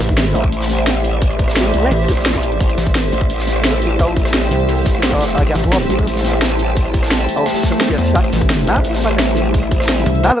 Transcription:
Already playing: A3 E4 G4 C5 D5 E5
0.00 A1, snare, closed hi-hat, shaker
0.09 kick
0.18 snare, closed hi-hat
0.35 A1, closed hi-hat, shaker
0.44 kick, closed hi-hat
0.52 closed hi-hat
0.61 snare, shaker
0.70 snare, closed hi-hat, shaker
0.78 cross-stick, closed hi-hat
0.87 snare, closed hi-hat
0.96 shaker
1.04 closed hi-hat, shaker
1.22 kick, closed hi-hat
1.30 cross-stick, shaker
1.39 kick, closed hi-hat, shaker
1.48 cross-stick, snare
1.56 snare, closed hi-hat
1.65 closed hi-hat, shaker
1.74 C2, closed hi-hat, shaker
1.83 closed hi-hat
1.91 A1, cross-stick, closed hi-hat, open hi-hat
2.00 shaker
2.08 A#1, kick, snare, closed hi-hat, shaker
2.17 cross-stick, closed hi-hat
2.26 snare, closed hi-hat
2.35 kick, snare, shaker
2.43 closed hi-hat, shaker
2.52 closed hi-hat
2.60 A1 E5, kick, closed hi-hat
2.69 cross-stick, closed hi-hat, shaker
2.77 A1, snare, closed hi-hat, shaker
2.83 G5, kick
2.95 snare, closed hi-hat
3.13 A1, closed hi-hat, shaker
3.21 kick, closed hi-hat
3.30 closed hi-hat
3.39 snare, shaker
3.47 snare, closed hi-hat, shaker
3.56 cross-stick, closed hi-hat
3.64 snare, closed hi-hat
3.73 shaker
3.82 closed hi-hat, shaker
3.99 kick, closed hi-hat
4.08 cross-stick, shaker
4.16 kick, closed hi-hat, shaker
4.25 cross-stick, snare
4.34 snare, closed hi-hat
4.43 closed hi-hat, shaker
4.51 C2, closed hi-hat, shaker
4.60 closed hi-hat
4.68 cross-stick, closed hi-hat, open hi-hat
4.77 shaker
4.85 A1, kick, snare, closed hi-hat, shaker
4.95 cross-stick, closed hi-hat
5.03 snare, closed hi-hat
5.12 kick, snare, shaker
5.21 snare, closed hi-hat, shaker
5.29 closed hi-hat
5.37 A1 A5, kick, closed hi-hat
5.47 cross-stick, closed hi-hat, shaker
5.55 A1, snare, closed hi-hat, shaker
5.64 kick
5.72 snare, closed hi-hat
5.90 A1, closed hi-hat, shaker
5.99 kick, closed hi-hat
6.07 closed hi-hat
6.16 snare, shaker
6.24 snare, closed hi-hat, shaker
6.33 cross-stick, closed hi-hat
6.42 snare, closed hi-hat
6.51 shaker
6.59 closed hi-hat, shaker
6.77 kick, closed hi-hat
6.85 cross-stick, shaker
6.94 kick, closed hi-hat, shaker
7.03 cross-stick, snare
7.11 snare, closed hi-hat
7.20 closed hi-hat, shaker
7.29 closed hi-hat, shaker
7.37 closed hi-hat
7.46 cross-stick, snare, closed hi-hat, swell
7.55 snare, closed hi-hat, shaker
7.63 kick, snare, closed hi-hat, shaker
7.72 cross-stick, closed hi-hat
7.81 snare, closed hi-hat
7.89 kick, snare, shaker
7.98 E2, closed hi-hat, shaker
8.07 closed hi-hat
8.15 A1 E5, kick, closed hi-hat
8.24 cross-stick, closed hi-hat, shaker
8.33 A1, snare, closed hi-hat, shaker
8.38 E5, kick
8.49 snare, closed hi-hat
8.67 A1, closed hi-hat, shaker
8.76 kick, closed hi-hat
8.84 closed hi-hat
8.93 snare, shaker
9.02 snare, closed hi-hat, shaker
9.11 cross-stick, closed hi-hat
9.19 snare, closed hi-hat
9.28 shaker
9.37 closed hi-hat, shaker
9.54 kick, closed hi-hat
9.63 cross-stick, shaker
9.71 kick, closed hi-hat, shaker
9.80 cross-stick, snare
9.89 snare, closed hi-hat
9.98 closed hi-hat, shaker
10.06 C2, closed hi-hat, shaker
10.15 closed hi-hat
10.24 cross-stick, closed hi-hat, open hi-hat

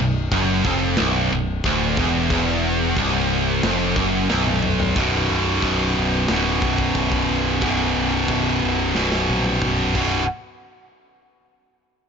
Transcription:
0.00 B0 B1
0.31 F#1 F#2, kick, crash
0.65 F1 F2, kick
0.97 B0 B1, snare, crash
1.32 B0 B1
1.64 D1 D2, kick, crash
1.97 E1 E2, kick
2.30 E1 E2, kick, crash
2.97 C1 C2, kick, crash
3.63 F1 F2, snare, crash
3.96 F#1 F#2, kick
4.30 B0 B1, snare
4.47 high tom
4.63 mid tom
4.80 floor tom
4.96 B0 B1 F#2 B2, kick, china
5.30 B0
5.62 B0, kick, china
5.97 B0
6.28 D1 B1 F#2 B2, snare, china
6.62 B0, kick
6.78 kick
6.95 B0, kick, china
7.12 kick
7.29 B0
7.61 B0 B1 F#2 B2, kick, china
7.96 B0
8.28 B0, kick, china
8.63 B0
8.95 B0 B1 F#2 B2, snare
9.12 snare
9.29 A#1
9.45 high tom
9.62 B0, kick, mid tom
9.95 B0 B1 F#2 B2, kick, crash

